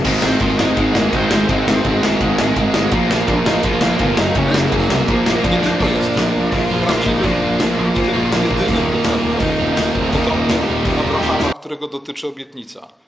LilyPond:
<<
  \new Staff \with { instrumentName = "Lead electric guitar" } { \time 4/4 \key bes \mixolydian \tempo 4 = 167 r8 <c' c''>8 <f' f''>8 <ees' ees''>4 <bes bes'>8 <c' c''>8 <c' c''>8~ | <c' c''>4. r2 r8 | r4 <d' d''>8 <ees' ees''>8 <f' f''>8 <f' f''>4 <ees' ees''>8 | <des' des''>8 <bes bes'>2~ <bes bes'>8 <d' d''>4 |
<d' d''>2 <f' f''>4 <f' f''>8 <ees' ees''>8 | <d' d''>4 r8 <bes bes'>4. <bes bes'>4 | <bes bes'>2 <ees' ees''>4 <ees' ees''>8 <c' c''>8 | <bes bes'>4 r8 <g g'>4. <g' g''>4 | }
  \new Staff \with { instrumentName = "Overdriven electric guitar" } { \clef bass \time 4/4 \key bes \mixolydian <aes, ees aes>8 <aes, ees aes>8 <aes, ees aes>8 <aes, ees aes>8 <aes, ees aes>8 <aes, ees aes>8 <aes, ees aes>8 <aes, ees aes>8 | <aes, ees aes>8 <aes, ees aes>8 <aes, ees aes>8 <aes, ees aes>8 <aes, ees aes>8 <aes, ees aes>8 <aes, ees aes>8 <aes, ees aes>8 | <bes, f bes>8 <bes, f bes>8 <bes, f bes>8 <bes, f bes>8 <bes, f bes>8 <bes, f bes>8 <bes, f bes>8 <ges, des ges>8 | <ges, des ges>8 <ges, des ges>8 <ges, des ges>8 <ges, des ges>8 <bes, f bes>8 <bes, f bes>8 <bes, f bes>8 <bes, f bes>8 |
<bes, f bes d' f'>2~ <bes, f bes d' f'>8 <bes, f bes d' f'>8 <bes, f bes d' f'>4 | <bes, f bes d' f'>2~ <bes, f bes d' f'>8 <bes, f bes d' f'>8 <bes, f bes d' f'>4 | <ees, bes, ees g bes ees'>2~ <ees, bes, ees g bes ees'>8 <ees, bes, ees g bes ees'>8 <ees, bes, ees g bes ees'>4 | <ees, bes, ees g bes ees'>2~ <ees, bes, ees g bes ees'>8 <ees, bes, ees g bes ees'>8 <ees, bes, ees g bes ees'>4 | }
  \new Staff \with { instrumentName = "Distorted electric guitar" } { \clef bass \time 4/4 \key bes \mixolydian <aes, ees aes>8 <aes, ees aes>8 <aes, ees aes>8 <aes, ees aes>8 <aes, ees aes>8 <aes, ees aes>8 <aes, ees aes>8 <aes, ees aes>8 | <aes, ees aes>8 <aes, ees aes>8 <aes, ees aes>8 <aes, ees aes>8 <aes, ees aes>8 <aes, ees aes>8 <aes, ees aes>8 <aes, ees aes>8 | <bes, f bes>8 <bes, f bes>8 <bes, f bes>8 <bes, f bes>8 <bes, f bes>8 <bes, f bes>8 <bes, f bes>8 <ges, des ges>8 | <ges, des ges>8 <ges, des ges>8 <ges, des ges>8 <ges, des ges>8 <bes, f bes>8 <bes, f bes>8 <bes, f bes>8 <bes, f bes>8 |
<bes, f bes>2 <bes, f bes>2 | <bes, f bes>2 <bes, f bes>2 | <ees, bes, ees>2 <ees, bes, ees>2 | <ees, bes, ees>2 <ees, bes, ees>2 | }
  \new Staff \with { instrumentName = "Distorted electric guitar" } { \clef bass \time 4/4 \key bes \mixolydian <aes, ees aes>1 | <aes, ees aes>1 | <bes, f bes>2.~ <bes, f bes>8 <ges, des ges>8~ | <ges, des ges>2 <bes, f bes>2 |
<bes, f bes>2.~ <bes, f bes>8 <bes, f bes>8 | <bes, f bes>2.~ <bes, f bes>8 <bes, f bes>8 | <ees, bes, ees>2.~ <ees, bes, ees>8 <ees, bes, ees>8 | <ees, bes, ees>2.~ <ees, bes, ees>8 <ees, bes, ees>8 | }
  \new Staff \with { instrumentName = "Picked electric bass" } { \clef bass \time 4/4 \key bes \mixolydian aes,,8 aes,,8 aes,,8 aes,,8 aes,,8 aes,,8 aes,,8 aes,,8 | aes,,8 aes,,8 aes,,8 aes,,8 aes,,8 aes,,8 aes,,8 aes,,8 | bes,,8 bes,,8 bes,,8 bes,,8 bes,,8 bes,,8 g,,8 ges,,8 | ges,,8 ges,,8 ges,,8 c,8 bes,,8 bes,,8 bes,,8 bes,,8 |
bes,,4 bes,,8 bes,,8 bes,,8 bes,,8 bes,,8 bes,,8 | bes,,8 bes,,8 bes,,8 bes,,8 bes,,8 bes,,8 bes,,8 bes,,8 | ees,,4 ees,,8 ees,,8 ees,,8 ees,,8 ees,,8 ees,,8 | ees,,8 ees,,8 ees,,8 ees,,8 ees,,8 ees,,8 ees,,8 ees,,8 | }
  \new DrumStaff \with { instrumentName = "Drums" } \drummode { \time 4/4 <cymc bd>8 sn8 <bd cymr>8 sn8 <bd cymr>8 sn8 <bd cymr>8 sn8 | <bd cymr>8 sn8 <bd cymr>8 sn8 <bd cymr>8 sn8 <bd cymr>8 sn8 | <bd cymr>8 sn8 <bd cymr>8 sn8 <bd cymr>8 sn8 <bd cymr>8 sn8 | <bd cymr>8 sn8 <bd cymr>8 sn8 <bd cymr>8 sn8 <bd cymr>8 sn8 |
<hho bd>4 <hho sn>4 <hho bd>4 <hho sn>8 bd8 | <hho bd>4 <hho sn>4 <hho bd>4 <hho sn>8 bd8 | <hho bd>4 <hho sn>4 <hho bd>4 <hho sn>8 bd8 | <hho bd>4 <hho sn>4 <hho bd>4 sn8 sn8 | }
>>